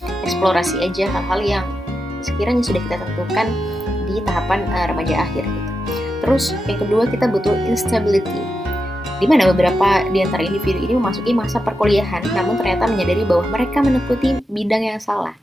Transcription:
Already playing: analog synth bass A#1, mandolin G#3 F4 C#5 F5, nylon-string guitar A#3 F4
0.08 nylon-string guitar C#4, steel-string acoustic guitar G#4
0.26 analog synth bass F2, nylon-string guitar A#3, steel-string acoustic guitar F4, mandolin C#5
0.50 nylon-string guitar F4
0.66 analog synth bass G#1, nylon-string guitar C#4, steel-string acoustic guitar D#4, mandolin F5
1.06 analog synth bass A#1, nylon-string guitar A#3, steel-string acoustic guitar C#4, mandolin F4
1.30 nylon-string guitar F4
1.47 analog synth bass C2, nylon-string guitar C#4, mandolin C#5
1.70 nylon-string guitar C#4
1.87 analog synth bass C#2, nylon-string guitar A#3, mandolin F5
2.10 nylon-string guitar F4
2.26 analog synth bass D#2, nylon-string guitar C#4, mandolin C#5
2.67 analog synth bass G#1, nylon-string guitar G#2, mandolin G#3, steel-string acoustic guitar A#4
2.89 nylon-string guitar D#4
3.07 analog synth bass G#1, nylon-string guitar G#3, mandolin D#4
3.28 nylon-string guitar C4, steel-string acoustic guitar G#4
3.47 analog synth bass D#2, nylon-string guitar G#2, mandolin C5
3.69 nylon-string guitar D#4
3.86 analog synth bass C2, nylon-string guitar G#3, mandolin G#5
4.26 analog synth bass G#1, nylon-string guitar G#2, mandolin D#4, steel-string acoustic guitar F4
4.48 nylon-string guitar D#4
4.66 analog synth bass A#1, nylon-string guitar G#3, mandolin C5
4.88 nylon-string guitar C4
5.06 analog synth bass C2, nylon-string guitar G#2, steel-string acoustic guitar D#4, mandolin G#5
5.27 nylon-string guitar D#4
5.45 analog synth bass G#1, nylon-string guitar G#3, mandolin C5
5.86 analog synth bass D#2, nylon-string guitar D#3, mandolin A#3, steel-string acoustic guitar A#4
6.08 nylon-string guitar F#4
6.26 analog synth bass D#2, nylon-string guitar F#3, mandolin D#4
6.48 nylon-string guitar D#4, steel-string acoustic guitar G#4
6.65 analog synth bass A#1, nylon-string guitar D#3, mandolin A#4
6.87 nylon-string guitar F#4
7.05 analog synth bass C#2, nylon-string guitar F#3, mandolin F#5
7.15 steel-string acoustic guitar F#4
7.45 analog synth bass D#2, nylon-string guitar D#3, mandolin D#4, steel-string acoustic guitar F#4
7.67 nylon-string guitar F#4
7.85 analog synth bass F2, mandolin A#4
8.07 nylon-string guitar D#4
8.25 analog synth bass F#2, nylon-string guitar D#3, steel-string acoustic guitar F4
8.47 nylon-string guitar F#4
8.65 analog synth bass C#2, nylon-string guitar C#3, mandolin G#3
9.04 nylon-string guitar C#3, mandolin G#3, steel-string acoustic guitar F4
9.44 analog synth bass C#2, nylon-string guitar G#3, mandolin F4
9.66 nylon-string guitar C#4, steel-string acoustic guitar F#4
9.84 analog synth bass G#1, nylon-string guitar C#3, mandolin C#5
10.05 nylon-string guitar F4
10.23 analog synth bass D#2, nylon-string guitar G#3, steel-string acoustic guitar G#4, mandolin F5
10.46 steel-string acoustic guitar G#4
10.63 analog synth bass C#2, nylon-string guitar C#3, mandolin F4
10.86 nylon-string guitar F4
11.03 analog synth bass A#1, nylon-string guitar G#3, mandolin C#5
11.25 nylon-string guitar C#4
11.43 analog synth bass C2, mandolin F5
11.65 nylon-string guitar F4
11.83 analog synth bass C#2, nylon-string guitar G#3, mandolin C#5
12.22 analog synth bass A#1, mandolin G#3, nylon-string guitar A#3, steel-string acoustic guitar F4
12.45 nylon-string guitar F4
12.62 analog synth bass A#1, nylon-string guitar C#4, mandolin F4
12.85 nylon-string guitar C#4, steel-string acoustic guitar G#4
13.03 analog synth bass F2, nylon-string guitar A#3, mandolin C#5
13.26 nylon-string guitar F4
13.43 analog synth bass G#1, nylon-string guitar C#4, mandolin F5
13.83 analog synth bass A#1, nylon-string guitar A#3, steel-string acoustic guitar C#4, mandolin F4
14.07 nylon-string guitar F4
14.23 analog synth bass C2, nylon-string guitar C#4, steel-string acoustic guitar F4, mandolin C#5

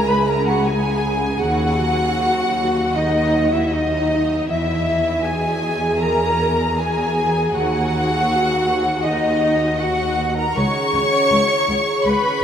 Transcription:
Already playing: cello section C#2, harp C#3 C#4 E4 G#4 C#5
0.09 viola section B4, violin section B5, flute B5
0.27 harp C#4, viola section A#4, violin section A#5, flute A#5
0.46 viola section F#4, violin section F#5, flute F#5
0.65 harp E4, viola section G#4, violin section G#5, flute G#5
1.05 harp G#4
1.41 cello section D#2, harp D#3, viola section F#4, violin section F#5, flute F#5
1.81 harp F#3
2.19 harp A#4
2.57 harp D#5
2.95 harp D#3, viola section D#4, violin section D#5, flute D#5
3.35 harp F#3
3.53 viola section E4, violin section E5, flute E5
3.71 viola section D#4, harp A#4, violin section D#5, flute D#5
4.11 harp D#5
4.48 cello section E2, harp E3, viola section E4, violin section E5, flute E5
4.87 harp E4
5.24 harp F#4, viola section G#4, violin section G#5, flute G#5
5.63 harp G#4
6.01 harp E3, viola section A#4, violin section A#5, flute A#5
6.39 harp E4
6.78 harp F#4, viola section G#4, violin section G#5, flute G#5
7.17 harp G#4
7.55 cello section D#2, harp D#3, viola section F#4, violin section F#5, flute F#5
7.93 harp D#4
8.30 harp F#4
8.68 harp B4
9.04 harp D#3, viola section D#4, violin section D#5, flute D#5
9.42 harp D#4
9.79 harp F#4, viola section F#4, flute F#5, violin section F#5
10.18 harp B4
10.36 viola section A#4, violin section A#5, flute A#5
10.55 cello section C#2, harp C#3, viola section C#5, violin section C#6, flute C#6
10.94 cello section C#2, harp C#4
11.32 cello section C#2, harp E4
11.69 cello section C#2, harp G#4
12.04 cello section C#2, harp C#3, viola section B4, violin section B5, flute B5

